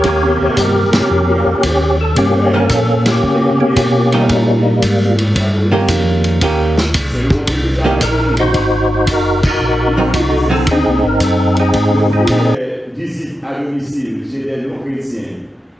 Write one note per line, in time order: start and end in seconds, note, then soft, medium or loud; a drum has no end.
0.00 0.38 D#2 medium
0.00 0.90 G4 medium
0.00 0.59 A#4 medium
0.00 0.38 C#5 loud
0.00 kick soft
0.00 ride medium
0.04 0.86 D#3 medium
0.04 0.87 A#3 medium
0.04 0.87 C#4 medium
0.04 0.87 G4 medium
0.40 0.49 D#2 soft
0.40 0.59 C#5 medium
0.57 0.91 G2 medium
0.57 0.96 A#4 medium
0.57 kick soft
0.57 hi-hat pedal medium
0.57 ride medium
0.93 1.02 G2 soft
0.93 1.97 C#4 medium
0.93 1.97 G4 medium
0.93 snare medium
0.93 ride medium
0.97 1.62 A#4 medium
1.10 1.44 F2 medium
1.45 1.54 F2 soft
1.63 2.15 D#2 medium
1.63 kick soft
1.63 hi-hat pedal medium
1.63 ride medium
2.01 2.16 A4 medium
2.16 2.68 G2 medium
2.16 3.07 A#3 medium
2.16 3.07 C#4 medium
2.16 2.54 G4 medium
2.16 kick soft
2.16 ride medium
2.53 2.69 D#3 medium
2.53 2.69 A#3 medium
2.53 2.69 C#4 medium
2.53 2.69 G4 medium
2.53 2.71 A#4 medium
2.69 3.21 A#2 medium
2.69 3.04 A4 medium
2.69 kick soft
2.69 hi-hat pedal medium
2.69 ride medium
3.06 3.59 A#3 medium
3.06 3.60 C#4 medium
3.06 3.59 G4 medium
3.06 snare medium
3.06 ride medium
3.23 3.75 C#3 medium
3.23 kick soft
3.60 4.13 A#3 medium
3.60 4.63 C#4 medium
3.60 4.15 G4 medium
3.76 4.28 B2 medium
3.76 kick soft
3.76 hi-hat pedal medium
3.76 ride medium
4.12 4.28 D#3 medium
4.12 5.16 G3 medium
4.12 4.29 A#3 medium
4.12 5.16 A#3 soft
4.12 4.29 C#4 medium
4.12 4.80 D#4 medium
4.12 4.29 G4 medium
4.12 ride soft
4.29 4.81 A#2 medium
4.29 kick soft
4.29 ride medium
4.82 5.34 G#2 medium
4.82 kick soft
4.82 hi-hat pedal medium
4.82 ride medium
5.18 ride soft
5.35 5.87 G2 medium
5.35 kick soft
5.35 ride medium
5.72 6.39 D#3 medium
5.72 6.39 A#3 medium
5.72 6.39 C#4 medium
5.72 6.39 G4 medium
5.88 6.40 F2 medium
5.88 kick soft
5.88 hi-hat pedal medium
5.88 ride medium
6.24 ride soft
6.41 6.93 D#2 medium
6.41 6.75 D#3 medium
6.41 6.75 A#3 medium
6.41 6.75 C#4 medium
6.41 6.75 G4 medium
6.41 kick soft
6.41 ride medium
6.77 snare medium
6.94 7.12 C#2 medium
6.94 kick soft
6.94 hi-hat pedal medium
6.94 ride medium
7.12 7.31 A#1 medium
7.30 7.47 G1 medium
7.30 kick medium
7.47 8.00 C2 medium
7.47 kick soft
7.47 ride medium
7.84 8.00 D#3 medium
7.84 8.00 A#3 medium
7.84 8.00 C#4 medium
7.84 8.01 G4 medium
8.01 8.53 A#1 medium
8.01 8.36 A#4 medium
8.01 kick soft
8.01 hi-hat pedal medium
8.01 ride medium
8.37 9.41 D#4 medium
8.37 9.41 F#4 medium
8.37 8.89 C5 loud
8.37 ride soft
8.54 9.06 G#1 medium
8.54 kick soft
8.54 ride medium
8.94 9.09 C5 medium
9.07 9.59 F#1 medium
9.07 kick soft
9.07 hi-hat pedal medium
9.07 ride medium
9.12 9.44 A#4 medium
9.43 10.48 D#4 medium
9.43 10.48 F#4 medium
9.43 kick medium
9.43 crash medium
9.48 10.13 A#4 medium
9.61 10.13 A#1 medium
9.97 10.13 F#3 medium
9.97 10.13 C4 medium
9.97 10.13 D#4 medium
10.14 10.66 C2 medium
10.14 kick soft
10.14 hi-hat pedal medium
10.14 ride medium
10.50 10.66 F#3 medium
10.50 10.66 C4 medium
10.50 10.66 D#4 medium
10.50 10.69 A4 medium
10.67 10.84 D#2 medium
10.67 kick soft
10.67 ride medium
10.71 11.58 C4 medium
10.71 11.59 D#4 medium
10.71 11.03 G#4 loud
10.86 11.03 C2 medium
11.03 11.20 G#1 medium
11.03 11.22 A#4 medium
11.20 11.72 F#2 medium
11.20 11.56 A4 loud
11.20 kick soft
11.20 hi-hat pedal medium
11.20 ride medium
11.57 12.11 C4 medium
11.57 12.12 D#4 medium
11.57 12.08 G#4 loud
11.57 ride soft
11.74 12.26 G#2 medium
11.74 kick soft
11.74 ride medium
12.12 12.55 C4 medium
12.12 12.55 D#4 medium
12.12 12.55 G#4 medium
12.27 12.55 A#2 medium
12.27 kick soft
12.27 hi-hat pedal medium
12.27 ride medium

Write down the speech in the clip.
qu'il y a un Dieu créateur qui règne et qui mérite d'être adoré selon sa volonté. C'est le moment plus que jamais pour nous d'offrir des études bibliques, d'offrir des visites à domicile chez des non-chrétiens,